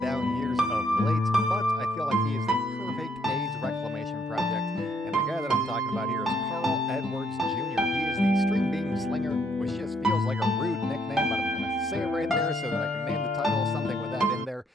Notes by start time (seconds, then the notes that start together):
Already playing: E2 B2 G3 B3 B5
0.23 B3
0.59 E3 D6
0.98 A2
1.34 A3 D6
2.11 A2 C6
2.48 B2 B5
2.88 C3
3.24 D3 A5
3.63 D4
4.38 F3 A5
4.78 E3
5.13 D3 C6
5.50 C3 C6
5.92 A3
6.26 C4 A5
6.64 C3 A5
7.04 C4
7.40 E3 A5
7.78 E2 G5
8.17 G3
8.55 B3
8.92 B2
9.31 B3
9.68 E3
10.05 A2 B5
10.42 A3 A5
10.82 C4
11.17 E2 G5
11.58 C4
11.95 E3
12.31 D3 F5
12.72 D4
13.09 F4
13.45 A2 A5
13.85 F4
14.21 A3 C6